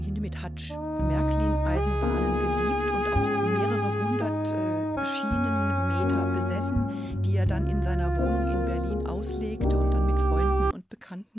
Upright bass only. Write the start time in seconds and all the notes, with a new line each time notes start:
Already playing: D#2
0.99 C#2
3.15 G#2
4.95 muted upright bass stroke
5.31 F#2
6.75 G#2
7.10 G2
7.46 C#2
9.61 C2